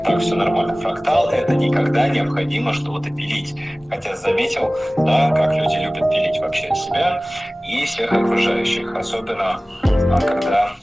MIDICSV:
0, 0, Header, 1, 6, 480
1, 0, Start_track
1, 0, Key_signature, -1, "major"
1, 0, Tempo, 697674
1, 1019, Time_signature, 4, 2, 24, 8
1, 7255, End_track
2, 0, Start_track
2, 0, Title_t, "Soft synth lead"
2, 0, Program_c, 0, 80
2, 6787, Note_on_c, 0, 72, 113
2, 6999, Note_off_c, 0, 72, 0
2, 7029, Note_on_c, 0, 74, 91
2, 7255, Note_off_c, 0, 74, 0
2, 7255, End_track
3, 0, Start_track
3, 0, Title_t, "Ambient pad"
3, 0, Program_c, 1, 92
3, 6778, Note_on_c, 1, 69, 90
3, 6779, Note_on_c, 1, 67, 72
3, 6780, Note_on_c, 1, 53, 69
3, 6781, Note_on_c, 1, 76, 70
3, 7255, Note_off_c, 1, 53, 0
3, 7255, Note_off_c, 1, 67, 0
3, 7255, Note_off_c, 1, 69, 0
3, 7255, Note_off_c, 1, 76, 0
3, 7255, End_track
4, 0, Start_track
4, 0, Title_t, "Felt piano"
4, 0, Program_c, 2, 0
4, 0, Control_c, 2, 64, 127
4, 0, Note_on_c, 2, 53, 50
4, 0, Note_on_c, 2, 57, 43
4, 0, Note_on_c, 2, 64, 50
4, 0, Note_on_c, 2, 69, 82
4, 0, Note_on_c, 2, 72, 73
4, 0, Note_on_c, 2, 76, 87
4, 47, Note_on_c, 2, 77, 88
4, 55, Note_off_c, 2, 53, 0
4, 55, Note_on_c, 2, 53, 44
4, 56, Note_off_c, 2, 57, 0
4, 56, Note_on_c, 2, 57, 43
4, 59, Note_on_c, 2, 52, 49
4, 272, Note_off_c, 2, 53, 0
4, 273, Note_off_c, 2, 57, 0
4, 275, Note_off_c, 2, 52, 0
4, 278, Note_off_c, 2, 77, 0
4, 288, Note_on_c, 2, 77, 86
4, 746, Note_off_c, 2, 77, 0
4, 770, Note_on_c, 2, 74, 80
4, 804, Note_off_c, 2, 74, 0
4, 912, Note_off_c, 2, 72, 0
4, 912, Note_on_c, 2, 72, 76
4, 1017, Note_on_c, 2, 50, 51
4, 1021, Note_on_c, 2, 60, 42
4, 1025, Note_on_c, 2, 65, 55
4, 1026, Control_c, 2, 64, 0
4, 1031, Note_off_c, 2, 64, 0
4, 1031, Note_off_c, 2, 76, 0
4, 1033, Note_off_c, 2, 69, 0
4, 1155, Control_c, 2, 64, 127
4, 1353, Note_off_c, 2, 50, 0
4, 1355, Note_off_c, 2, 60, 0
4, 1357, Note_off_c, 2, 65, 0
4, 2328, Note_off_c, 2, 72, 0
4, 2709, Control_c, 2, 64, 0
4, 2829, Control_c, 2, 64, 127
4, 2936, Note_on_c, 2, 70, 71
4, 3178, Note_on_c, 2, 72, 65
4, 3185, Note_off_c, 2, 70, 0
4, 3420, Note_on_c, 2, 51, 54
4, 3425, Note_on_c, 2, 58, 49
4, 3429, Note_on_c, 2, 63, 63
4, 3631, Note_off_c, 2, 72, 0
4, 3653, Note_on_c, 2, 75, 84
4, 3755, Note_off_c, 2, 51, 0
4, 3757, Note_off_c, 2, 58, 0
4, 3759, Note_off_c, 2, 63, 0
4, 3894, Note_on_c, 2, 77, 94
4, 3903, Note_off_c, 2, 75, 0
4, 3949, Note_off_c, 2, 77, 0
4, 4135, Note_on_c, 2, 75, 95
4, 4612, Note_on_c, 2, 79, 94
4, 4632, Note_off_c, 2, 75, 0
4, 4755, Note_on_c, 2, 77, 83
4, 4761, Note_off_c, 2, 79, 0
4, 4867, Control_c, 2, 64, 0
4, 4973, Control_c, 2, 64, 127
4, 5578, Note_on_c, 2, 55, 53
4, 5580, Note_on_c, 2, 58, 49
4, 5585, Note_on_c, 2, 65, 61
4, 5913, Note_off_c, 2, 55, 0
4, 5915, Note_off_c, 2, 58, 0
4, 5918, Note_off_c, 2, 65, 0
4, 6170, Note_off_c, 2, 77, 0
4, 6765, Note_on_c, 2, 60, 68
4, 6776, Note_on_c, 2, 64, 67
4, 6787, Note_on_c, 2, 67, 70
4, 6788, Control_c, 2, 64, 0
4, 6798, Note_on_c, 2, 69, 83
4, 6909, Control_c, 2, 64, 127
4, 6980, Note_off_c, 2, 60, 0
4, 6986, Note_off_c, 2, 64, 0
4, 6991, Note_off_c, 2, 67, 0
4, 6997, Note_off_c, 2, 69, 0
4, 7002, Note_on_c, 2, 60, 63
4, 7013, Note_on_c, 2, 64, 55
4, 7023, Note_on_c, 2, 67, 55
4, 7035, Note_on_c, 2, 69, 69
4, 7255, Note_off_c, 2, 60, 0
4, 7255, Note_off_c, 2, 64, 0
4, 7255, Note_off_c, 2, 67, 0
4, 7255, Note_off_c, 2, 69, 0
4, 7255, End_track
5, 0, Start_track
5, 0, Title_t, "Fretless electric bass"
5, 0, Program_c, 3, 35
5, 6784, Note_on_c, 3, 29, 109
5, 6999, Note_off_c, 3, 29, 0
5, 7255, End_track
6, 0, Start_track
6, 0, Title_t, "Drums"
6, 6779, Note_on_c, 9, 36, 111
6, 6786, Note_on_c, 9, 42, 77
6, 6847, Note_off_c, 9, 36, 0
6, 6855, Note_off_c, 9, 42, 0
6, 7020, Note_on_c, 9, 42, 56
6, 7088, Note_off_c, 9, 42, 0
6, 7166, Note_on_c, 9, 42, 54
6, 7235, Note_off_c, 9, 42, 0
6, 7255, End_track
0, 0, End_of_file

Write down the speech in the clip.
так, все нормально. Фрактал— это никогда необходимо что-то пилить. Хотя заметил, да, как люди любят пилить вообще себя и всех окружающих. Особенно когда